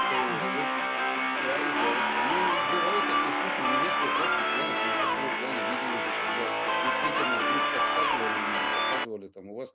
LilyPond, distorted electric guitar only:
\new Staff \with { instrumentName = "Distorted electric guitar" } { \clef bass \time 4/4 \key a \mixolydian \tempo 4 = 159 <c g c'>8 <g c'>8 <c g c'>8 <g c'>8 <c g c'>8 <c g c'>8 <c g c'>8 <d, a, d>8 | <d, a, d>8 <a, d>8 <d, a, d>8 <a, d>8 <d, a, d>8 <d, a, d>8 <d, a, d>8 <a, d>8 | <d, a, d>8 <a, d>8 <d, a, d>8 <a, d>8 <d, a, d>8 <d, a, d>8 <d, a, d>8 <a, d>8 | <a, e a>8 <e a>8 <a, e a>8 <e a>8 <a, e a>8 <a, e a>8 <a, e a>8 <e a>8 |
<a, e a>8 <e a>8 <a, e a>8 <e a>8 <a, e a>8 <a, e a>8 <a, e a>8 <d, a, d>8 | <d, a, d>8 <a, d>8 <d, a, d>8 <a, d>8 <d, a, d>8 <d, a, d>8 <d, a, d>8 <a, d>8 | }